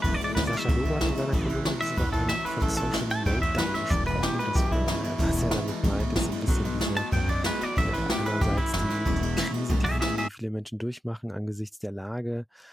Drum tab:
RD |xxxxxxxx|xxxxxxxx|xxxxxxxx|xxxxxxxx|
SD |--o---o-|--o---o-|--o---oo|--o---o-|
BD |o---oo--|o---oo--|o---oo--|o---oo--|

RD |xxxxxxxx|xxxxxxxx|xxxxxxxx|xxxxxxxx|
SD |--o---o-|--o---oo|--o---oo|--o---oo|
BD |o---oo--|o---oo--|o---oo--|o---oo--|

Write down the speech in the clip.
Sascha Lobo hat in seiner Kolumne diese Woche von, von Social Meltdown gesprochen. Das war ja, was er damit meint, ist so ein bisschen diese äh, einerseits die die Krise, die die viele Menschen durchmachen angesichts der Lage,